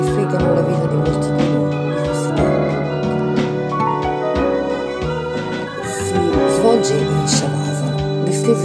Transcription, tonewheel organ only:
0.08 0.24 C#5 medium
0.23 0.57 A#4 medium
0.40 1.35 G#3 medium
0.40 1.36 D4 medium
0.40 0.71 F#4 medium
0.58 0.69 G#4 medium
0.70 0.89 F#4 medium
0.70 0.74 G#4 medium
0.89 1.20 G#4 medium
1.72 1.89 G#4 medium
1.90 2.06 C#5 loud
2.08 2.40 A#4 medium
2.37 2.82 F#3 medium
2.37 2.82 G#3 medium
2.37 2.82 C#4 medium
2.37 2.70 F#4 medium
2.37 2.82 F5 medium
2.73 2.89 G#4 medium
2.90 3.51 A#4 medium
4.35 4.79 F#3 medium
4.35 4.80 B3 medium
4.35 4.81 D#4 medium
4.35 4.52 G#4 medium
4.70 4.86 G#4 medium
4.87 5.03 F#4 medium
5.04 5.54 A#4 loud
5.33 5.64 F#3 soft
5.33 5.64 B3 soft
5.33 5.64 D#4 medium
5.51 5.68 B4 loud
5.67 5.83 C#5 loud
5.83 5.98 D#5 medium
6.33 6.77 F#3 medium
6.33 6.77 B3 soft
6.33 6.77 D#4 medium

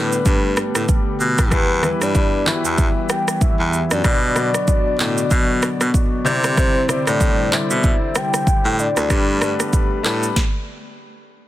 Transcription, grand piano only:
0.00 1.54 G3 medium
0.00 1.54 D4 medium
0.00 1.54 A4 medium
0.00 1.53 B4 medium
1.51 1.75 E3 medium
1.51 1.75 E4 medium
1.51 1.76 G4 medium
1.51 1.76 B4 medium
1.82 2.29 E3 medium
1.82 2.29 E4 medium
1.82 2.29 G4 medium
1.82 2.30 B4 medium
2.46 3.35 E3 medium
2.46 3.35 E4 medium
2.46 2.55 F#4 medium
2.46 3.36 B4 medium
2.54 3.39 G4 medium
4.03 4.27 B2 medium
4.03 4.28 B3 medium
4.03 4.28 F#4 medium
4.03 4.29 D5 medium
4.35 4.81 B2 medium
4.35 4.82 B3 medium
4.35 4.82 F#4 medium
4.35 4.83 D5 medium
4.98 5.87 B2 medium
4.98 5.88 B3 medium
4.98 5.88 F#4 medium
4.98 5.89 D5 medium
6.25 6.78 C3 loud
6.25 6.78 C4 medium
6.25 6.79 E4 medium
6.25 6.79 D5 loud
6.88 7.34 C3 medium
6.88 7.34 C4 medium
6.88 7.35 E4 medium
6.88 7.35 D5 medium
7.51 8.40 D3 medium
7.51 8.41 E4 medium
7.51 8.40 C5 medium
7.51 8.41 D5 medium
9.09 9.33 G3 medium
9.09 9.33 D4 medium
9.09 9.34 A4 medium
9.09 9.34 B4 medium
9.40 9.86 G3 medium
9.40 9.87 D4 medium
9.40 9.87 A4 medium
9.40 9.88 B4 medium
10.03 10.36 G3 medium
10.03 10.36 D4 medium
10.03 10.36 A4 medium
10.03 10.37 B4 loud

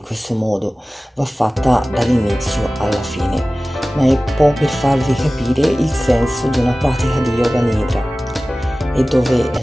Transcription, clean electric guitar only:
2.01 2.28 D4 medium
2.01 2.28 B4 medium
2.29 2.46 B3 medium
2.29 2.46 G4 medium
2.47 3.16 G3 medium
2.47 3.16 E4 medium
4.28 4.55 C#4 medium
4.28 4.54 A4 medium
4.57 4.73 B3 medium
4.57 4.73 G4 medium
4.73 5.17 G3 medium
4.73 5.16 E4 medium

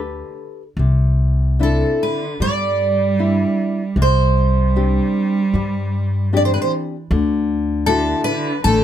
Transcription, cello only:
0.00 0.34 D3 medium
1.62 1.99 C3 medium
2.02 2.38 D3 medium
2.43 3.95 G3 medium
4.03 6.35 G3 medium
6.35 6.42 F#3 medium
6.43 6.52 E3 medium
6.54 6.62 D3 medium
6.62 6.71 E3 medium
7.88 8.24 D3 medium
8.26 8.63 D3 medium
8.64 8.84 D3 loud

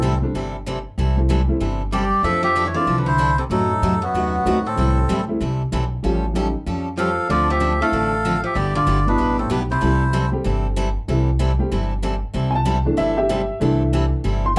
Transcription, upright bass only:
0.00 0.21 C2 medium
0.34 0.85 G1 medium
0.98 1.48 C2 medium
1.61 2.11 G1 medium
2.23 2.74 F2 medium
2.87 3.37 C2 medium
3.50 3.75 F#2 medium
3.82 4.09 F2 medium
4.14 4.40 D#2 medium
4.45 4.72 D2 medium
4.77 5.02 C2 medium
5.09 5.35 D2 medium
5.40 5.67 C2 medium
5.72 5.99 B1 medium
6.03 6.54 A1 medium
6.67 7.17 F2 medium
7.29 7.80 D2 medium
7.92 8.43 A1 medium
8.55 8.81 G1 medium
8.87 9.14 G1 medium
9.19 9.46 A1 medium
9.50 9.77 B1 medium
9.82 10.33 C2 medium
10.45 10.96 G1 medium
11.09 11.59 C2 medium
11.72 12.22 G1 medium
12.34 12.85 C2 medium
12.97 13.48 G1 medium
13.61 14.11 C2 medium
14.24 14.59 G1 medium

